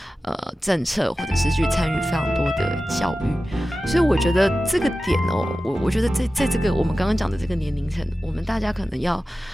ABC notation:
X:1
M:4/4
L:1/8
Q:"Swing" 1/4=189
K:F
V:1 name="Pedal steel guitar"
z6 z g | a2 e f2 e2 e | f f3 z3 g- | g2 b e2 z g c'- |
c'4- c' z3 | a8- | a8 |]
V:2 name="Hollow-body jazz guitar"
z8 | [F,A,EA] z [F,A,EA] z [F,A,EA] z [F,A,EA] z | [D,F,=B,DG] z [D,F,B,DG] z [D,F,B,DG] z [D,F,B,DG] z | [C,G,B,EG] z [C,G,B,EG] z [C,G,B,EG] z [C,G,B,EG] z |
[F,G,CGA] z [F,G,CGA] z [F,G,CGA] z [F,G,CGA] z | [F,G,CGA]8- | [F,G,CGA]8 |]
V:3 name="Upright bass" clef=bass
z8 | F,,,4 C,,4 | G,,,2 G,,,2 A,,,2 =B,,,2 | C,,4 G,,,4 |
F,,4 C,,4 | F,,,8- | F,,,8 |]